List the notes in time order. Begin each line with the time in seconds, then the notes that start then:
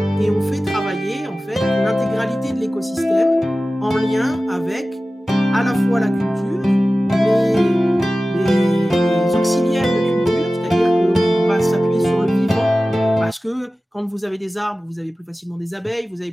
Already playing: G2 D3 B3 D4 A4
0.67 G4, muted twelve-string acoustic guitar stroke
1.56 C5
1.60 C3 G3 C4 E4
2.06 C4
2.50 muted twelve-string acoustic guitar stroke
2.97 E4
3.42 C3
3.91 A4
4.34 muted twelve-string acoustic guitar stroke
5.28 C3 G3 D4 G4
5.74 G3
6.20 C3
6.64 G3
7.10 C3 E4
7.54 G3 F4
7.99 C3 G4
8.45 G3 B4
8.90 F3 A3 C4 F4 C5
9.33 A3 F4
9.80 C3 B4
10.25 A3 A4
10.70 F3 F4
11.15 A3 A4
11.59 C3
12.04 F3
12.28 G3
12.48 A2 A3 C4 G4
12.93 A3 C4
13.17 C4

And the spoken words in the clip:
Et on fait travailler, en fait, l'intégralité de l'écosystème en lien avec à la fois la culture les, auxiliaires de culture, c'est-à-dire qu'on va s'appuyer sur le vivant, parce que quand vous avez des arbres, vous avez plus facilement des abeilles, vous avez